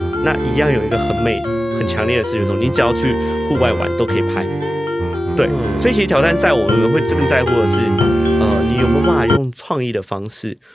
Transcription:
Already playing: G4
0.01 F2
0.13 D2 F4 A4
0.40 G4
0.65 G4
0.91 D2 F4 F5
1.18 F4
1.44 A#2 F4 C#5
1.71 A#2 G4
1.85 F2
1.97 G4 C#5
2.24 F4 C5
2.37 G2
2.50 F4
2.63 F2
2.76 D#2 F4 A#4
3.03 G4
3.29 G4
3.55 F2 F4 C5
3.81 F4
4.08 G2 F4 A#4
4.34 G3 G4
4.47 D3
4.61 G4 A#4
4.87 F4
5.00 F2
5.13 F4 G4
5.26 F2
5.39 D2 F4
5.64 G4
5.91 G4
6.15 D2 F4 D5
6.42 F4
6.69 A#2 F4 A#4, frame drum
6.95 A#2 G4
7.09 F2
7.21 G4 A#4
7.46 F4 G#4, frame drum
7.61 G2
7.74 F4
7.87 G2
7.99 D#2 F4 G4, frame drum
8.25 G4
8.52 G4
8.78 D#2 F4, frame drum
9.02 F4 G#4
9.28 G2 F4 A#4, frame drum

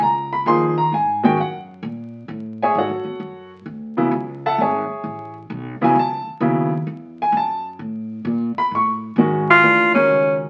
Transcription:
0.00 C#2 A#5
0.33 B5
0.46 D#2 F3 A#3 D#4 G#4 C6
0.78 A#5
0.92 G#2 G#5
1.23 D#3 G#3 C#4 F#4 G5
1.37 F#2 F#5
1.82 A#2
2.28 A2
2.62 G#4 C#5 E5 G#5
2.75 G#2 A4 C#5 F#5
2.79 F#4
2.89 F#2
3.04 E2
3.20 F#2
3.66 D2
3.97 C#3 F#3 B3 E4
4.11 C#2
4.46 A4 E5 F#5 A5
4.58 G#1 G#4 C#5 E5 G#5
4.90 muted upright bass stroke
5.04 A1
5.50 B1
5.81 C#3 F#3 B3 E4 G#5, muted upright bass stroke
5.95 C#2 A5
6.27 muted upright bass stroke
6.40 D#2 C#3 F#3 B3 E4
6.87 E2
7.22 G#5
7.32 F#2
7.37 A5
7.79 A2
8.25 A#2
8.57 B5, muted upright bass stroke
8.71 A2 C#6
9.16 G#2 D#3 G#3 C#4 F#4
9.50 F4
9.63 D#2 E3 A3 D4 G4 B4
9.95 D#3 G#3 C#4 F#4 A#4
10.09 C#2

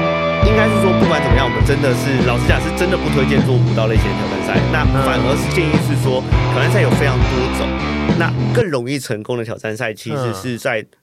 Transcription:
Already playing: E2 E3 B3 E4 D5
0.42 A1 A2 E3 A3, kick, crash
1.01 E2 E3 B3 E4, snare, crash
1.05 B4
1.30 E1 E2 B2 E3 A#4, kick
1.35 B4
1.60 E1 E2 B2 E3, kick, open hi-hat
1.90 open hi-hat
2.19 B1 B2 F#3 B3, snare, open hi-hat
2.48 C2 C3 G3 C4, kick, open hi-hat
2.78 open hi-hat
3.07 D2 D3 A3 D4, open hi-hat
3.36 E1 E2 B2, snare, open hi-hat
3.67 E1 E2 B2, open hi-hat
3.95 E1 E2 B2 E3, kick, open hi-hat
4.25 open hi-hat
4.53 B1 B2 F#3 B3, snare, open hi-hat
4.84 C2 C3 G3 C4, kick, open hi-hat
5.00 snare
5.15 open hi-hat
5.30 snare
5.43 D2 D3 A3 D4, open hi-hat
5.72 E1 E2 B2, snare, open hi-hat
6.02 E1 E2 B2, open hi-hat
6.31 E1 E2 B2 E3, kick, crash
6.62 open hi-hat
6.90 B1 B2 F#3 B3, snare, open hi-hat
7.20 C2 C3 G3 C4, kick, crash
7.37 snare
7.79 D2 D3 A3 D4, open hi-hat
8.09 E1 E2 B2, snare, open hi-hat
8.38 E1 E2 B2, open hi-hat

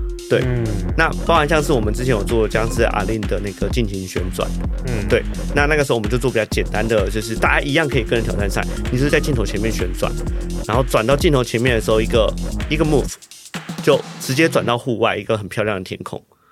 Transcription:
0.10 closed hi-hat
0.19 open hi-hat
0.33 F4, open hi-hat
0.42 F2, kick, clap
0.56 F1, closed hi-hat
0.66 open hi-hat
0.80 closed hi-hat
0.89 F1, kick
1.03 closed hi-hat
1.12 open hi-hat
1.27 G#1 D#4, closed hi-hat
1.36 kick, clap
1.50 closed hi-hat
1.59 F1 F4, open hi-hat
1.74 F4, closed hi-hat
1.83 F1, kick
1.97 closed hi-hat
2.06 F1, open hi-hat
2.20 closed hi-hat
2.30 kick, clap
2.44 closed hi-hat
2.53 D#1, open hi-hat
2.67 C4, closed hi-hat
2.77 F1, kick
2.91 closed hi-hat
3.00 open hi-hat
3.14 closed hi-hat
3.24 kick, clap
3.38 closed hi-hat
3.47 open hi-hat
3.61 F1, closed hi-hat
3.70 kick
3.85 closed hi-hat
3.94 open hi-hat
4.08 open hi-hat
4.17 F2, kick, clap
4.31 F1, closed hi-hat
4.41 open hi-hat
4.55 closed hi-hat
4.64 F1, kick
4.78 closed hi-hat
4.88 open hi-hat
5.02 G#1, closed hi-hat
5.11 kick, clap
5.25 closed hi-hat
5.34 F1, open hi-hat
5.49 closed hi-hat
5.58 F1, kick
5.72 closed hi-hat
5.81 open hi-hat
5.95 closed hi-hat
6.05 kick, clap
6.19 closed hi-hat
6.28 open hi-hat
6.42 closed hi-hat
6.52 F1, kick, cabasa
6.66 closed hi-hat, cabasa
6.75 open hi-hat
6.89 closed hi-hat, cabasa
6.99 kick, clap, cabasa
7.13 closed hi-hat, cabasa
7.22 F4, open hi-hat
7.36 F1 F4, closed hi-hat, cabasa
7.45 kick, cabasa
7.60 closed hi-hat, cabasa
7.69 open hi-hat
7.83 F4, open hi-hat, cabasa
7.92 F2, kick, clap, cabasa
8.06 F1, closed hi-hat, cabasa
8.16 open hi-hat
8.30 closed hi-hat, cabasa
8.39 F1, kick, cabasa
8.53 closed hi-hat, cabasa
8.63 open hi-hat
8.77 G#1 F4, closed hi-hat, cabasa
8.86 F4, kick, clap, cabasa
9.00 closed hi-hat, cabasa
9.09 F1 D#4, open hi-hat
9.24 D#4, closed hi-hat, cabasa
9.33 F1, kick, cabasa
9.47 closed hi-hat, cabasa
9.56 F1, open hi-hat
9.71 closed hi-hat, cabasa
9.80 kick, clap, cabasa
9.94 closed hi-hat, cabasa
10.03 D#1 F4, open hi-hat
10.17 closed hi-hat, cabasa
10.27 F1, kick, cabasa
10.41 closed hi-hat, cabasa
10.50 open hi-hat
10.64 closed hi-hat, cabasa
10.74 kick, clap, cabasa
10.88 closed hi-hat, cabasa
10.97 open hi-hat
11.11 F1, closed hi-hat, cabasa
11.20 kick, cabasa
11.35 closed hi-hat, cabasa
11.44 open hi-hat
11.58 open hi-hat, cabasa
11.67 F2, kick, clap, cabasa
11.81 F1, closed hi-hat, cabasa
11.91 open hi-hat
12.05 closed hi-hat, cabasa
12.14 F1, kick, cabasa
12.28 closed hi-hat, cabasa
12.38 open hi-hat
12.52 G#1, closed hi-hat, cabasa
12.61 kick, clap, cabasa
12.75 open hi-hat, cabasa
12.84 F1, open hi-hat
12.99 closed hi-hat, cabasa
13.08 cabasa
13.22 closed hi-hat, cabasa
13.31 open hi-hat
13.45 closed hi-hat, cabasa
13.55 snare, clap, cabasa
13.69 snare, closed hi-hat, cabasa
13.78 snare, open hi-hat
13.92 snare, closed hi-hat, cabasa
14.02 C3 F3 F4, crash, downlifter

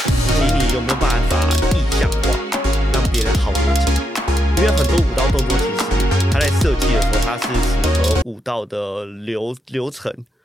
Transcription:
0.08 D#1 D#3 C#4 D#4 F#4 A#4 D#5, kick, closed hi-hat, crash, sub drop
0.28 D#1 C#4 D#4 F#4 A#4 D#5, closed hi-hat
0.40 F5
0.49 closed hi-hat
0.60 D#1 C#4 D#4 F#4 A#4 F5, closed hi-hat
0.69 closed hi-hat
0.90 clap, closed hi-hat
1.01 D#1 C#4 D#4 F#4 A#4 F5
1.10 closed hi-hat
1.30 D#2 C#4 D#4 F#4 A#4 C#5 D#5, closed hi-hat
1.42 closed hi-hat
1.51 closed hi-hat, open hi-hat
1.58 closed hi-hat
1.62 D#1 C#4 D#4 F#4 A#4 C#5 F#5
1.71 G#1 G#3 C#4 F#4 G#4 A#4 D#5, kick, closed hi-hat
1.92 G#1 C#4 F#4 G#4 A#4 D#5, closed hi-hat
2.03 A#4, kick
2.12 closed hi-hat
2.23 G#1 C#4 F#4 G#4 A#4 F5, closed hi-hat
2.33 closed hi-hat
2.53 C#5, clap, closed hi-hat
2.64 G#1 C#4 F#4 G#4 A#4 C#5 F5
2.73 closed hi-hat
2.94 G#1 C#4 F#4 G#4 A#4 D#5, closed hi-hat
3.05 kick, closed hi-hat
3.14 closed hi-hat, open hi-hat
3.21 closed hi-hat
3.25 G#1 C#4 F#4 G#4 A#4 F#5
3.35 C#2 C#3 A#3 C#4 F4 A#4 F5, kick, closed hi-hat
3.55 C#2 C#4 F4 G#4 A#4 F5, closed hi-hat
3.66 F5
3.76 closed hi-hat
3.87 C#2 C#4 F4 G#4 A#4 G#5, closed hi-hat
3.96 closed hi-hat
4.16 clap, closed hi-hat
4.28 C#2 C#4 F4 G#4 A#4 G#5
4.37 closed hi-hat
4.57 C#2 C#4 F4 G#4 A#4 C#5 F5, closed hi-hat
4.68 closed hi-hat
4.78 closed hi-hat, open hi-hat
4.84 closed hi-hat
4.89 C#2 C#4 F4 G#4 A#4 A#5
4.98 F#1 F#3 C#4 F4 F#4 G#4 A#4 F5, kick, closed hi-hat
5.18 F#1 C#4 F#4 G#4 A#4 F5, closed hi-hat
5.30 kick
5.39 closed hi-hat
5.50 F#1 C#4 F#4 G#4 A#4 F#5, closed hi-hat
5.59 A#4, closed hi-hat
5.71 A#4
5.80 clap, closed hi-hat
5.91 F#1 C#4 F#4 G#4 A#4 F#5
6.00 closed hi-hat
6.11 F#2 C#4 F#4 G#4 A#4 G#5
6.20 closed hi-hat
6.32 kick, closed hi-hat
6.41 F#2 C#4 F#4 G#4 A#4 G#5, closed hi-hat, open hi-hat
6.48 closed hi-hat
6.61 D#1 D#3 C#4 D#4 F#4 A#4 D#5, kick, closed hi-hat
6.82 D#1 C#4 D#4 F#4 A#4 D#5, closed hi-hat
6.93 F5
7.02 closed hi-hat
7.13 D#1 C#4 D#4 F#4 A#4 F5, closed hi-hat
7.22 closed hi-hat
7.43 clap, closed hi-hat
7.54 D#1 C#4 D#4 F#4 A#4 F5
7.63 closed hi-hat
7.84 D#2 C#4 D#4 F#4 A#4 C#5 D#5, closed hi-hat
7.95 closed hi-hat
8.04 closed hi-hat, open hi-hat
8.11 closed hi-hat
8.15 D#2 C#4 D#4 F#4 A#4 C#5 F#5

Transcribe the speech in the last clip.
以及你有没有办法意象化，让别人好理解，因为很多舞蹈动作其实它在设计的时候，它是符合舞蹈的流流程。